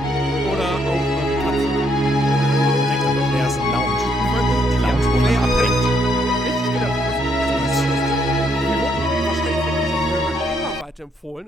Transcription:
<<
  \new Staff \with { instrumentName = "Violin section" } { \time 4/4 \key gis \minor \tempo 4 = 67 fis''8 e''4 ais''8 gis''2 | cis'''8 b''4 cis'''8 dis'''8 b''4 gis''8 | ais''8 gis''4 ais''8 b''8 ais''4 g''8 | }
  \new Staff \with { instrumentName = "Violin section" } { \time 4/4 \key gis \minor ais'4 gis'8 fis'8 gis'8 ais'8 b'8 cis''8 | gis'4 b'8 gis'8 b'4 dis''8 e''8~ | e''4 e''4 dis''4 cis''8 dis''8 | }
  \new Staff \with { instrumentName = "Viola section" } { \time 4/4 \key gis \minor << { gis'1 | gis'1 | ais'2 cis''2 | } \\ { e'1 | dis'1 | e'1 | } >> }
  \new Staff \with { instrumentName = "Cello section" } { \clef bass \time 4/4 \key gis \minor cis1 | b,1 | cis2 dis,2 | }
  \new Staff \with { instrumentName = "Double bass section" } { \clef bass \time 4/4 \key gis \minor cis,1 | b,,1 | cis,2 dis,2 | }
>>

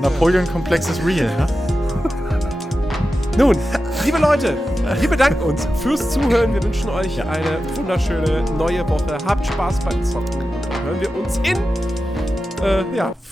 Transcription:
<<
  \new Staff \with { instrumentName = "Glass harmonica" } { \time 4/4 \key f \minor \tempo 4 = 146 << { <c'' aes''>1~ | <c'' aes''>1 | <des'' bes''>1~ | <des'' bes''>1 |
<c'' aes''>1~ | <c'' aes''>1 | <des'' bes''>1~ | <des'' bes''>1 | } \\ { f'1~ | f'1~ | f'1~ | f'1~ |
f'1~ | f'1 | f'1~ | f'1 | } >> }
  \new Staff \with { instrumentName = "Soft synth lead" } { \time 4/4 \key f \minor r2. f''8 ees''8 | r1 | r2. des''8 c''8 | r2 r8 bes'4 des''8 |
r2. f''8 ees''8 | r1 | r2. des''8 c''8 | r2 r8 bes'4 des''8 | }
  \new Staff \with { instrumentName = "Nylon-string guitar" } { \time 4/4 \key f \minor <f f'>4. <ees' ees''>8 <f f'>8 <des' des''>8 <c' c''>8 <bes bes'>8 | <f f'>4. <ees' ees''>8 <f f'>8. <ees' ees''>16 <f f'>4 | <f f'>4. <ees' ees''>8 <f f'>8 <des' des''>8 <c' c''>8 <bes bes'>8 | <f f'>4. <ees' ees''>8 <f f'>8. <ees' ees''>16 <f f'>4 |
<f f'>4. <ees' ees''>8 <f f'>8 <des' des''>8 <c' c''>8 <bes bes'>8 | <f f'>4. <ees' ees''>8 <f f'>8. <ees' ees''>16 <f f'>4 | <f f'>4. <ees' ees''>8 <f f'>8 <des' des''>8 <c' c''>8 <bes bes'>8 | <f f'>4. <ees' ees''>8 <f f'>8. <ees' ees''>16 <f f'>4 | }
  \new Staff \with { instrumentName = "Tine electric piano" } { \time 4/4 \key f \minor <f c' aes'>4 r8 <f c' aes'>4 <f c' aes'>4 r8 | <f c' aes'>4 r8 <f c' aes'>4 <f c' aes'>4 r8 | <bes f' des''>4 r8 <bes f' des''>4 <bes f' des''>4 r8 | <bes f' des''>4 r8 <bes f' des''>4 <bes f' des''>4 r8 |
<f c' aes'>4 r8 <f c' aes'>4 <f c' aes'>4 r8 | <f c' aes'>4 r8 <f c' aes'>4 <f c' aes'>4 r8 | <bes f' des''>4 r8 <bes f' des''>4 <bes f' des''>4 r8 | <bes f' des''>4 r8 <bes f' des''>4 <bes f' des''>4 r8 | }
  \new Staff \with { instrumentName = "808-style bass" } { \clef bass \time 4/4 \key f \minor f,,4. f,8. f,,8. r16 c,8. | f,,4. c,8 r8 ees,,8 f,,8 f,,8 | bes,,2~ bes,,16 f,16. bes,,16. r16 bes,,8 bes,16 | bes,,4 des,16 bes,,16 bes,,8 r8 bes,,8 bes,,8 bes,,8 |
f,,4. f,8. f,,8. r16 c,8. | f,,4. c,8 r8 ees,,8 f,,8 f,,8 | bes,,2~ bes,,16 f,16. bes,,16. r16 bes,,8 bes,16 | bes,,4 des,16 bes,,16 bes,,8 r8 bes,,8 r4 | }
  \new DrumStaff \with { instrumentName = "Drums" } \drummode { \time 4/4 <cymc hh bd>8 hh8 hh8. <hh ss>16 hc8. hh16 r16 bd16 hh8 | <hh bd>8 hh8 hh8 bd16 hh16 hh16 hh16 <hh bd>8 hc8 <hho bd>16 hh16 | <hh bd>8 hh8 hh8. <hh ss>16 hc8. hh16 r16 bd16 hh8 | bd4 r8 <hc bd>8 r8 <bd ss>8 hc8 bd8 |
<hh bd>8 hh8 hh8. <hh ss>16 hc8. hh16 r16 bd16 hh8 | <hh bd>8 hh8 hh8 bd16 hh16 hh16 hh16 <hh bd>8 hc8 <hho bd>16 hh16 | <hh bd>8 hh8 hh8. <hh ss>16 hc8. hh16 r16 bd16 hh8 | \tuplet 3/2 { <hh bd>16 r16 r16 hh16 hh16 hh16 } hh8 <hc bd>16 hh16 \tuplet 3/2 { hh16 hh16 hh16 <hh bd ss>16 r16 r16 } r4 | }
>>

